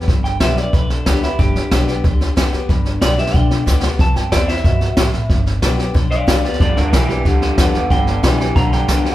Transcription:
0.00 snare
0.08 G1 G2, kick, snare
0.24 G5, snare
0.40 B1 D3 G3 B3 G4 E5, kick, snare, hi-hat pedal
0.57 B3 G4 D5, snare
0.73 B1 D3 B4, kick, snare
0.90 A4, snare
1.06 D2 D3 G3 B3 G4, kick, snare, hi-hat pedal
1.22 B3 E4 G4, snare
1.39 G1 G2 G4, kick, snare
1.55 D2, snare
1.71 B1 D3 G3 B3 G4, kick, snare, hi-hat pedal
1.88 B3 G4, snare
2.04 D2 D3, kick, snare
2.21 snare
2.36 E2 D3 G3 B3 G4, kick, snare, hi-hat pedal
2.53 E2 B3 G4, snare
2.69 G1 G2, kick, snare
2.85 snare
3.01 B1 D3 G3 B3 G4 D5, kick, snare, hi-hat pedal
3.18 B3 G4 E5, snare
3.26 snare
3.34 B1 D3 G5, kick, snare
3.50 snare
3.66 D2 D3 G3 B3 G4, kick, snare, hi-hat pedal
3.83 B3 G4, snare
3.99 C2 C3 A5, kick, snare
4.16 G2 G5, snare
4.32 E2 E3 G3 C4 E4 D5, kick, snare, hi-hat pedal
4.48 C4 E4 E5, snare
4.56 snare
4.64 G2 B2, kick, snare
4.81 snare
4.97 A2, kick, snare, hi-hat pedal
5.13 A2, snare
5.30 G1 G2, kick, snare
5.46 snare
5.62 B1 D3 G3 B3 G4, kick, snare, hi-hat pedal
5.78 B3 G4, snare
5.94 B1 D3, kick, snare
6.11 D5 F5, snare
6.27 D2 D3 G3 B3 G4 D5 F5, kick, snare, hi-hat pedal
6.44 B3 F4 G4 D5, snare
6.53 snare
6.60 G1 G2 D3 F4 D5, kick, snare
6.76 D2 G2 D3 D4 A#4, snare
6.93 B1 G2 D3 E3 G3 B3 D4 G4 A#4, kick, snare, hi-hat pedal
7.09 G2 E3 B3 G4, snare
7.25 D2 G2 D3, kick, snare
7.42 G2 D3, snare
7.58 E2 G2 D3 G3 B3 G4, kick, snare, hi-hat pedal
7.74 E2 G2 D3 B3 G4, snare
7.90 G1 G2 D3 G5, kick, snare
8.07 G2 D3, snare
8.23 B1 G2 D3 E3 G3 B3 G4, kick, snare, hi-hat pedal
8.40 G2 E3 B3 G4, snare
8.56 B1 G2 D3 A#5, kick, snare
8.72 G2 D3 G5, snare
8.88 E2 G2 D3 G3 B3 G4, kick, snare, hi-hat pedal
9.05 G2 D3 B3 G4, snare

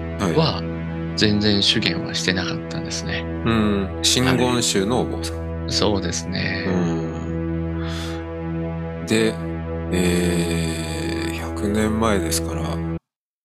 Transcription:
Already playing: E2 D3 E3 A3 E4 F#4
3.68 E2 E3

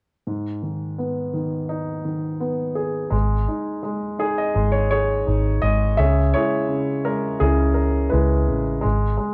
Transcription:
0.27 G#2
0.62 D#3
0.98 B3
1.33 D#3
1.69 D#4
2.05 D#3
2.40 B3
2.75 G#4
3.10 G#1 G#3
3.48 D#4
3.83 G#3
4.19 D#4 G#4
4.38 D#5
4.54 G#1 G#3
4.72 C#5
4.91 G#4 C#5
5.27 G#1 D#4
5.61 G#1 G#3 D#5
5.97 C#2 C#3 G#4 C#5 E5
6.34 G#3 E4 G#4 C#5
6.68 C#3
7.05 G#3 A#4
7.40 C#2 C#3 C#4 E4 G#4
7.74 A#4
8.10 C#2 G#3 E4 G#4 B4
8.47 A1 C#3
8.81 G#1 G#3
9.18 G#3

